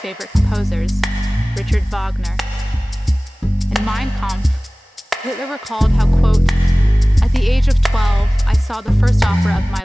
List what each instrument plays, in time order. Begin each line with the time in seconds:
0.21 shaker
0.35 upright bass G1, kick, shaker
0.55 shaker
0.89 shaker
1.04 finger snap, shaker
1.23 shaker
1.38 upright bass A#1
1.57 shaker
1.71 upright bass G1, kick, shaker
1.91 shaker
2.25 shaker
2.39 finger snap, shaker
2.59 shaker
2.74 kick
2.93 shaker
3.07 kick, shaker
3.26 shaker
3.42 upright bass G1
3.61 shaker
3.76 finger snap, shaker
3.95 shaker
4.29 shaker
4.44 kick, shaker
4.64 shaker
4.98 shaker
5.12 finger snap, shaker
5.32 shaker
5.66 shaker
5.81 upright bass F1, kick, shaker
6.00 shaker
6.34 shaker
6.49 finger snap, shaker
6.68 shaker
6.83 upright bass G#1
7.02 shaker
7.17 upright bass F1, kick, shaker
7.36 finger snap, shaker
7.70 shaker
7.85 finger snap, shaker
8.05 shaker
8.19 kick
8.39 shaker
8.53 kick, shaker
8.73 shaker
8.88 upright bass G#1
9.07 shaker
9.22 upright bass F2, finger snap, shaker
9.42 shaker
9.56 upright bass G1, kick
9.76 shaker